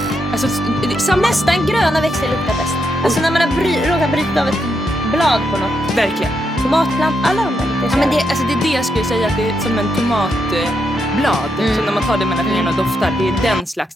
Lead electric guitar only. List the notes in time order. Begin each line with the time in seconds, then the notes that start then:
Already playing: E5
0.11 D5
0.95 E5
1.12 D5
1.81 D5
2.49 C5
3.15 B4
3.68 A4
3.85 A4
4.14 B4
4.21 D5
4.52 D5
5.21 B4
5.90 A4
6.57 C5
6.90 C5
7.25 D5
7.90 C5
8.60 B4
9.28 A4
9.62 D5
9.95 D5
10.63 B4
10.97 A4
11.32 D5
12.00 C5
13.04 B4
13.40 C5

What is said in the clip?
Alltså, s- samma, Nästan gröna växter luktar bäst. Alltså när man har bry- råkat bryta av ett blad på något. verkligen. Tomatplant, alla de där luktar så Ja, men det, alltså, det är det jag skulle säga att det är som en tomatblad. Mm. Som när man tar det mellan fingrarna Mm. och doftar. Det är Mm. den slags.